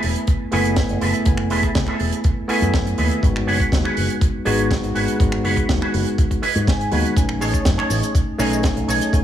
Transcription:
Already playing: A3 B3 E4 G#4 A4 B4 G#5
0.03 E1, open hi-hat
0.16 closed hi-hat
0.27 kick, closed hi-hat
0.51 F#1 A3 B3 E4 G#4 A4 B4 G#5, open hi-hat
0.65 closed hi-hat
0.76 kick, snare, closed hi-hat
0.89 F#1, closed hi-hat
1.01 F#1 E4 G#4 A4 B4, open hi-hat
1.14 closed hi-hat
1.25 F#1 A3 B3 E4 G#5, kick, closed hi-hat
1.37 finger snap
1.50 E1 E4 G#4 A4 B4, open hi-hat
1.63 kick, closed hi-hat
1.75 C#2, kick, snare, closed hi-hat
1.87 E4 G#4 A4 B4, finger snap
2.00 E1, open hi-hat
2.12 closed hi-hat
2.24 kick, closed hi-hat
2.48 A3 B3 E4 G#4 A4 B4 G#5, open hi-hat
2.62 F#2, closed hi-hat
2.74 kick, snare, closed hi-hat
2.87 closed hi-hat
2.98 D#2 E4 G#4 A4 B4, open hi-hat
3.11 closed hi-hat
3.22 G#1 G#3 B3 D#4 F#4, kick, closed hi-hat
3.36 finger snap
3.47 F#1 F#4 G#4 B4, open hi-hat
3.60 muted fingered electric bass stroke, kick, closed hi-hat
3.72 D#2, kick, snare, closed hi-hat
3.84 F#4 G#4 B4, finger snap
3.97 F#1, open hi-hat
4.10 closed hi-hat
4.21 kick, closed hi-hat
4.45 G#1 G#3 B3 D#4 F#4 G#4 B4, open hi-hat
4.59 closed hi-hat
4.71 kick, snare, closed hi-hat
4.84 G#1, closed hi-hat
4.95 G#1 F#4 G#4 B4, open hi-hat
5.08 closed hi-hat
5.19 G#1 G#3 B3 D#4 F#4, kick, closed hi-hat
5.32 finger snap
5.44 F#1 F#4 G#4 B4, open hi-hat
5.57 muted fingered electric bass stroke, kick, closed hi-hat
5.69 D#2, kick, snare, closed hi-hat
5.81 F#4 G#4 B4, finger snap
5.94 F#1, open hi-hat
6.07 closed hi-hat
6.18 kick, closed hi-hat
6.31 kick, closed hi-hat
6.42 F#4 G#4 B4 D#5, open hi-hat
6.55 G#2, closed hi-hat
6.67 G#5, kick, snare, closed hi-hat
6.81 closed hi-hat
6.91 D#2 G#3 B3 D#4 F#4 G#4 B4, open hi-hat
7.06 closed hi-hat
7.16 B1 A3 C#4 D#4 G#5, kick, closed hi-hat, cabasa
7.29 finger snap
7.41 A1 G#4 A4 C#5 D#5, open hi-hat, cabasa
7.54 muted fingered electric bass stroke, kick, closed hi-hat, cabasa
7.65 F#2, kick, snare, closed hi-hat, cabasa
7.77 G#4 A4 C#5 D#5, finger snap
7.90 A1, open hi-hat, cabasa
8.03 closed hi-hat, cabasa
8.15 kick, closed hi-hat, cabasa
8.38 B1 A3 C#4 D#4 G#4 A4 C#5 D#5 G#5, open hi-hat, cabasa
8.51 closed hi-hat, cabasa
8.63 kick, snare, closed hi-hat, cabasa
8.76 B1, closed hi-hat
8.88 B1 G#4 A4 C#5 D#5, open hi-hat, cabasa
9.01 closed hi-hat, cabasa
9.12 B1 A3 C#4 D#4 G#5, kick, closed hi-hat, cabasa

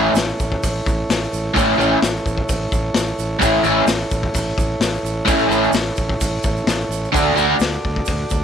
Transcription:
Already playing: A2 E3 A3 C#4 E4 A4 C#5
0.14 A1, snare, open hi-hat, shaker
0.40 A1, kick, shaker
0.52 kick
0.63 A1, kick, open hi-hat, shaker
0.86 A1, kick, shaker
1.09 A1, snare, open hi-hat, shaker
1.24 shaker
1.33 A1, shaker
1.54 A1 A2 E3 A3 C#4 E4, kick, open hi-hat, shaker
1.77 A1 A2 E3 A3 C#4 E4, shaker
2.02 A1, snare, open hi-hat, shaker
2.16 shaker
2.26 A1, kick, shaker
2.38 kick
2.49 A1, kick, open hi-hat, shaker
2.72 A1, kick, shaker
2.94 A1, snare, open hi-hat, shaker
3.07 shaker
3.18 A1, shaker
3.39 A1 A2 E3 A3 C#4 E4 A4 C#5, kick, open hi-hat, shaker
3.63 A1 A2 E3 A3 C#4 E4, shaker
3.86 A1, snare, open hi-hat, shaker
4.01 shaker
4.11 A1, kick, shaker
4.23 kick
4.34 A1, kick, open hi-hat, shaker
4.58 A1, kick, shaker
4.80 A1, snare, open hi-hat, shaker
4.95 shaker
5.03 A1, shaker
5.25 A1 A2 E3 A3 C#4 E4, kick, open hi-hat, shaker
5.38 shaker
5.48 A1 A2 E3 A3 C#4 E4, shaker
5.64 shaker
5.73 A1, snare, open hi-hat, shaker
5.96 A1, kick, shaker
6.09 kick
6.21 A1, kick, open hi-hat, shaker
6.43 A1, kick, shaker
6.57 shaker
6.66 A1, snare, open hi-hat, shaker
6.81 shaker
6.89 A1, shaker
7.05 shaker
7.12 D2 D3 A3 D4 F#4 A4 D5, kick, open hi-hat, shaker
7.35 D2 D3 A3 D4 F#4, shaker
7.60 D2, snare, open hi-hat, shaker
7.72 shaker
7.84 D2, kick
7.96 kick
8.06 D2, kick, open hi-hat, shaker
8.30 D2, kick, shaker

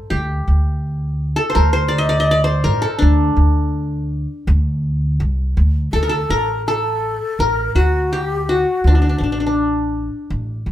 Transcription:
Already playing: A4
0.10 D2 G4
0.48 D2
1.36 A4
1.50 C5
1.55 D2 A#4
1.73 C5
1.88 D5
1.98 D#5
2.09 D5
2.20 D#5
2.31 D5
2.44 C5
2.64 A1 A#4
2.82 A4
2.99 D2 D4
3.37 D2
4.47 D2
5.20 C2
5.57 D2
5.93 D2 A4
6.03 A#4
6.09 A4
6.29 A1 A#4
6.67 A4
7.38 A1 A#4
7.75 D2 F#4
8.13 G4
8.49 F#4
8.84 D2 D4
8.95 D4
9.02 D4
9.09 D4
9.18 A1 D4
9.24 D4
9.32 D4
9.40 D4
9.47 D4
10.30 A1
10.66 D2

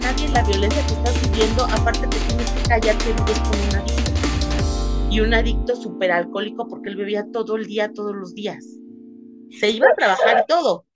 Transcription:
Already playing: F1
0.00 A#3 C4 D4 F4 G4 A4, snare, closed hi-hat
0.09 snare
0.18 closed hi-hat, open hi-hat, tambourine
0.27 G1, closed hi-hat
0.33 A#3 C4 D4 F4, kick, closed hi-hat
0.38 A5
0.45 D2, closed hi-hat
0.53 snare, closed hi-hat, tambourine
0.62 closed hi-hat
0.71 D5, snare, closed hi-hat
0.80 snare
0.88 kick, closed hi-hat, tambourine
1.06 A#4, closed hi-hat, open hi-hat
1.15 snare
1.24 G1 G4, kick, closed hi-hat, tambourine
1.33 snare
1.40 A#3 C4 D4 F4 G4 A5, snare, closed hi-hat
1.51 kick
1.59 closed hi-hat, open hi-hat, tambourine
1.68 snare
1.74 F1 A#3 C4 D#4 F4 G4, kick, closed hi-hat
1.79 G4
1.94 snare, closed hi-hat, tambourine
2.12 snare, closed hi-hat
2.21 snare
2.29 D5, kick, closed hi-hat, tambourine
2.39 snare
2.47 G5, closed hi-hat
2.56 snare
2.65 D#1, kick, closed hi-hat, tambourine
2.81 A#3 C4 D#4 F4 G4, snare, closed hi-hat
2.92 snare
3.00 snare, closed hi-hat, open hi-hat, tambourine
3.09 F1
3.15 A#3 C4 D#4 F4, kick, closed hi-hat
3.20 G4
3.27 C2, snare, closed hi-hat
3.35 snare, closed hi-hat, tambourine
3.45 closed hi-hat
3.53 D5, snare, closed hi-hat
3.62 snare
3.71 kick, closed hi-hat, tambourine
3.88 A#4, closed hi-hat, open hi-hat
3.98 snare
4.06 F2 D4, kick, closed hi-hat, tambourine
4.15 snare, tambourine
4.22 A#1 D#3 A#3 C4 D4 F4 G4, snare, closed hi-hat
4.33 kick, snare
4.41 D5, closed hi-hat, open hi-hat, tambourine
4.51 snare, tambourine
4.55 G1 A#3 C4 D4, kick, crash
4.59 F4 G4 A4

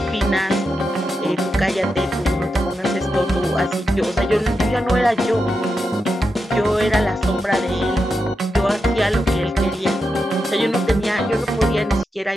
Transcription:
Already playing: D#2 C#4 G4 C5 F5
0.08 muted clean electric guitar stroke
0.21 G3 C4 C#4 F4, kick, closed hi-hat
0.37 D#2, muted clean electric guitar stroke, snare, closed hi-hat
0.50 D#2 G3 C#4 F4 G4 C5 F5, snare
0.65 D#2 G3 C4 C#4 F4, muted clean electric guitar stroke
0.80 C#4 G4 C5 G5, muted clean electric guitar stroke, open hi-hat
0.95 F#3, muted clean electric guitar stroke, snare, closed hi-hat
1.09 D#3, muted clean electric guitar stroke, closed hi-hat
1.24 D#3, closed hi-hat
1.38 F#3 C#4 G4 C5 F5, snare, closed hi-hat
1.54 D#2 G3, muted clean electric guitar stroke, kick, closed hi-hat
1.68 muted clean electric guitar stroke, snare
1.83 G2 G3 A#3 C4 C#4 F4
1.97 C#2 G3 C4 C#4 F4 G4 C5 F5, muted clean electric guitar stroke, open hi-hat
2.12 D2 A#3 C#4 G4, muted clean electric guitar stroke, snare, closed hi-hat
2.25 D#2 A#3 C#4 G4 C5 F5, kick, closed hi-hat
2.42 muted clean electric guitar stroke, closed hi-hat
2.55 G3 C4 C#4 F4, kick, closed hi-hat
2.70 C#2, muted clean electric guitar stroke, snare, closed hi-hat
2.84 C#2 G3 C#4 F4 G4 C5 F5, snare
3.00 C#2 G3 C4 C#4 G4, muted clean electric guitar stroke, closed hi-hat
3.14 C#4 G4 C5 G5, muted clean electric guitar stroke, open hi-hat
3.29 F#3, muted clean electric guitar stroke, kick, snare, closed hi-hat
3.43 D#2, muted clean electric guitar stroke, closed hi-hat
3.58 C#4 G4 C5 F5, closed hi-hat
3.72 F#3, muted clean electric guitar stroke, closed hi-hat
3.88 G2 G3, muted clean electric guitar stroke, kick, closed hi-hat
4.02 muted clean electric guitar stroke, snare
4.17 G3 A#3 C4 C#4 F4 G4 C5 F5, kick, closed hi-hat
4.31 D#2 G3 C4 C#4 F4, muted clean electric guitar stroke, open hi-hat
4.46 G1 A#3 C#4 D#4, muted clean electric guitar stroke, kick, snare, closed hi-hat
4.60 G#1 G#3 C4 F#4 A#4 F5, kick, closed hi-hat
4.76 muted clean electric guitar stroke, closed hi-hat
4.89 F#3 A#3 C4 F4, kick, closed hi-hat
5.05 G#1, muted clean electric guitar stroke, snare, closed hi-hat
5.18 G#1 G#3 C4 D#4 F#4 A#4 F5, snare
5.34 G#1 F#3 A#3 C4 F4, muted clean electric guitar stroke
5.47 C4 F#4 A#4 F#5, muted clean electric guitar stroke, open hi-hat
5.63 F#3, muted clean electric guitar stroke, snare, closed hi-hat
5.77 G#2, muted clean electric guitar stroke, closed hi-hat
5.92 G#2, closed hi-hat
6.06 F#3 C4 F#4 A#4 F5, snare, closed hi-hat
6.22 G#1 G#3, muted clean electric guitar stroke, kick, closed hi-hat
6.35 muted clean electric guitar stroke, snare
6.51 C2 F#3 A#3 C4 F4 F#4 A#4 F5, closed hi-hat
6.65 F#1 F#3 A#3 C4 F4, muted clean electric guitar stroke, open hi-hat
6.80 G1 A#3 C4 F4, muted clean electric guitar stroke, snare, closed hi-hat
6.93 G#1 G#3 C4 F#4 A#4 F5, kick, closed hi-hat
7.09 muted clean electric guitar stroke
7.23 F#3 A#3 C4 F4, kick, closed hi-hat
7.38 F#1, muted clean electric guitar stroke, snare, closed hi-hat
7.52 F#1 G#3 C4 F4 F#4 A#4 F5, snare
7.68 F#1 F#3 A#3 C4 F#4, muted clean electric guitar stroke, closed hi-hat
7.81 C4 F#4 A#4 F#5, muted clean electric guitar stroke, open hi-hat
7.97 F#3, muted clean electric guitar stroke, kick, snare, closed hi-hat
8.10 G#1, muted clean electric guitar stroke, closed hi-hat
8.27 muted clean electric guitar stroke
8.40 F#3, closed hi-hat
8.55 C2 G#3 C4 F#4 A#4 F5, kick, closed hi-hat
8.69 muted clean electric guitar stroke, snare
8.84 F#3 A#3 C4 D#4 F#4 A#4 F5, kick, closed hi-hat
8.98 G#1 F#3 A#3 C4 G#4, muted clean electric guitar stroke, open hi-hat
9.13 D2 A#3 C4 F4, muted clean electric guitar stroke, kick, snare, closed hi-hat
9.27 D#2 A#3 C#4 G4 C5 F5, kick, closed hi-hat
9.43 muted clean electric guitar stroke
9.56 G3 C4 C#4 F4, kick, closed hi-hat
9.72 D#2, muted clean electric guitar stroke, snare, closed hi-hat
9.85 D#2 G3 C#4 F4 G4 C5 F5, snare
10.01 D#2 G3 C4 C#4 G4, muted clean electric guitar stroke, closed hi-hat
10.15 C#4 G4 C5 G5, muted clean electric guitar stroke, closed hi-hat
10.30 F#3, muted clean electric guitar stroke, snare, closed hi-hat
10.44 D#3, muted clean electric guitar stroke, closed hi-hat
10.60 D#3, closed hi-hat
10.74 F#3 C#4 G4 C5 F5, snare, closed hi-hat
10.89 D#2 G3, muted clean electric guitar stroke, kick, closed hi-hat
11.03 muted clean electric guitar stroke, snare
11.18 G2 G3 A#3 C4 C#4 G4 C5 F5
11.32 C#2 G3 C4 C#4 F4, muted clean electric guitar stroke, open hi-hat
11.47 D2 A#3 C#4 G4, muted clean electric guitar stroke, snare, closed hi-hat
11.61 D#2 A#3 C#4 G4 C5 F5, kick, closed hi-hat
11.78 muted clean electric guitar stroke, closed hi-hat
11.90 G3 C4 C#4 F4, kick, closed hi-hat

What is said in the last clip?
opinas, eh, tú cállate, tú no te pongas esto, tú así, yo, o sea, yo, yo ya no era yo, yo era la sombra de él, yo hacía lo que él quería. Sea, yo no tenía, yo no podía ni siquiera